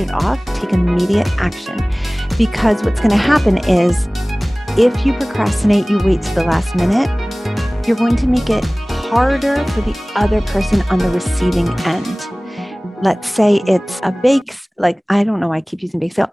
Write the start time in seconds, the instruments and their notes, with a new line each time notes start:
Already playing: analog synth bass F#1
0.08 clean electric guitar F#5, closed hi-hat
0.21 kick, snare, closed hi-hat
0.34 clean electric guitar F#4, closed hi-hat
0.47 analog synth bass F#1, grand piano G#3 C#4 E4 F#4 B4, clean electric guitar F#4, open hi-hat
0.60 grand piano G#3 C#4 E4 F#4 B4, closed hi-hat
0.73 clean electric guitar F#4, kick, closed hi-hat
0.87 grand piano G#3 C#4 E4 F#4 B4, clean electric guitar G#4
1.00 open hi-hat
1.12 analog synth bass F#2, grand piano G#3 C#4 E4 F#4 B4, clean electric guitar F#4, closed hi-hat
1.26 clean electric guitar B4, kick, snare, closed hi-hat
1.40 analog synth bass F#1
1.52 clean electric guitar F#4, open hi-hat
1.66 clean electric guitar C#5, closed hi-hat
1.78 analog synth bass F#1, clean electric guitar F#4, kick, closed hi-hat
1.92 closed hi-hat
2.04 clean electric guitar E4, open hi-hat
2.18 clean electric guitar F#5, closed hi-hat
2.31 kick, snare, closed hi-hat
2.45 clean electric guitar F#4, closed hi-hat
2.57 analog synth bass F#1, grand piano G#3 C#4 E4 F#4 B4, clean electric guitar F#4, open hi-hat
2.71 grand piano G#3 C#4 E4 F#4 B4, closed hi-hat
2.83 clean electric guitar F#4, kick, closed hi-hat
2.97 analog synth bass B1, grand piano G#3 C#4 E4 F#4 B4, clean electric guitar G#4
3.10 analog synth bass B1, open hi-hat
3.23 analog synth bass C#2, grand piano G#3 C#4 E4 F#4 C#5, clean electric guitar F#4, closed hi-hat
3.36 clean electric guitar B4, kick, snare, closed hi-hat
3.49 grand piano G#3 B3 D#4 F#4 A#4, closed hi-hat
3.63 analog synth bass G#1, clean electric guitar G#4, open hi-hat
3.77 clean electric guitar D#5, closed hi-hat
3.89 analog synth bass G#1, analog synth pad G#4 F#5, clean electric guitar G#4, kick, closed hi-hat
4.15 clean electric guitar F#4, open hi-hat
4.29 clean electric guitar G#5, closed hi-hat
4.42 kick, snare, closed hi-hat
4.56 clean electric guitar G#4, closed hi-hat
4.67 analog synth bass G#1, grand piano G#3 B3 D#4 F#4 A#4, clean electric guitar G#4, open hi-hat
4.81 grand piano G#3 B3 D#4 F#4 A#4, closed hi-hat
4.94 clean electric guitar G#4, kick, closed hi-hat
5.08 grand piano G#3 B3 D#4 F#4 A#4, clean electric guitar A#4
5.21 open hi-hat
5.33 analog synth bass G#2, grand piano G#3 B3 D#4 F#4 A#4, clean electric guitar G#4, closed hi-hat
5.47 clean electric guitar C#5, kick, snare, closed hi-hat
5.61 analog synth bass G#1
5.73 clean electric guitar G#4, open hi-hat
5.87 clean electric guitar D#5, closed hi-hat
6.00 analog synth bass G#1, clean electric guitar G#4, kick, closed hi-hat
6.26 clean electric guitar F#4, open hi-hat
6.40 clean electric guitar G#5, closed hi-hat
6.52 kick, snare, closed hi-hat
6.66 clean electric guitar G#4, closed hi-hat
6.78 analog synth bass G#1, grand piano G#3 B3 D#4 F#4 A#4, clean electric guitar G#4, open hi-hat
6.92 grand piano G#3 B3 D#4 F#4 A#4, closed hi-hat
7.05 clean electric guitar G#4, kick, closed hi-hat
7.18 grand piano G#3 B3 D#4 F#4 A#4, clean electric guitar A#4
7.31 open hi-hat
7.44 analog synth bass G#2, grand piano G#3 B3 D#4 F#4 A#4, clean electric guitar G#4, closed hi-hat
7.58 clean electric guitar C#5, kick, snare, closed hi-hat
7.71 analog synth bass G#1
7.84 clean electric guitar G#4, open hi-hat
7.98 clean electric guitar D#5, closed hi-hat
8.10 analog synth bass D#1, clean electric guitar D#4, analog synth pad F#4 D#5 C#6, kick, closed hi-hat
8.37 clean electric guitar C#4, open hi-hat
8.50 clean electric guitar D#5, closed hi-hat
8.63 kick, snare, closed hi-hat
8.77 clean electric guitar D#4, closed hi-hat
8.89 analog synth bass D#1, grand piano A#3 C#4 D#4 F#4 A#4, clean electric guitar D#4, open hi-hat
9.03 grand piano A#3 C#4 D#4 F#4 A#4, closed hi-hat
9.16 clean electric guitar D#4, kick, closed hi-hat
9.29 grand piano A#3 C#4 D#4 F#4 A#4, clean electric guitar D#4
9.42 open hi-hat
9.55 analog synth bass D#2, grand piano A#3 C#4 D#4 F#4 A#4, clean electric guitar D#4, closed hi-hat
9.68 clean electric guitar G#4, kick, snare, closed hi-hat
9.82 analog synth bass D#1
9.95 clean electric guitar D#4, open hi-hat
10.08 clean electric guitar A#4, closed hi-hat
10.21 analog synth bass D#1, clean electric guitar D#4, kick, closed hi-hat
10.47 clean electric guitar C#4, open hi-hat
10.61 clean electric guitar D#5, closed hi-hat
10.73 kick, snare, closed hi-hat
10.87 clean electric guitar D#4, closed hi-hat
10.99 analog synth bass D#1, grand piano A#3 C#4 D#4 F#4 A#4, clean electric guitar D#4, open hi-hat
11.13 grand piano A#3 C#4 D#4 F#4 A#4, closed hi-hat
11.26 clean electric guitar D#4, kick, closed hi-hat
11.39 analog synth bass F#1, grand piano A#3 C#4 D#4 F#4 A#4, clean electric guitar D#4, closed hi-hat
11.52 analog synth bass F#1, open hi-hat
11.65 analog synth bass A#1, grand piano A#3 C#4 D#4 F#4 A#4, clean electric guitar D#5, closed hi-hat
11.79 clean electric guitar F#4, snare, closed hi-hat
11.92 closed hi-hat
12.05 clean electric guitar A#3, open hi-hat
12.19 clean electric guitar D#4, closed hi-hat
12.30 synth arpeggio sound F#3, grand piano G#3 B3 D#4 F#4 A#4, analog synth pad B3 G#4 F#5, clean electric guitar G#4
12.45 synth arpeggio sound B3
12.57 synth arpeggio sound F#3, clean electric guitar F#4
12.71 synth arpeggio sound D#4, clean electric guitar G#5
12.84 synth arpeggio sound F#3
12.98 synth arpeggio sound F#4, clean electric guitar G#4
13.10 synth arpeggio sound F#3, clean electric guitar G#4
13.24 synth arpeggio sound B3
13.36 synth arpeggio sound F#3, clean electric guitar G#4
13.50 synth arpeggio sound B3, clean electric guitar A#4
13.63 synth arpeggio sound F#3
13.77 synth arpeggio sound D#4, clean electric guitar G#4
13.89 synth arpeggio sound F#3, clean electric guitar C#5
14.03 synth arpeggio sound F#4
14.15 synth arpeggio sound F#3, clean electric guitar G#4
14.29 synth arpeggio sound B3, clean electric guitar D#5, closed hi-hat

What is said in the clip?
it off, take immediate action. Because what's going to happen is if you procrastinate, you wait to the last minute, you're going to make it harder for the other person on the receiving end let's say it's a bake, like I don't know why I keep using bake sale.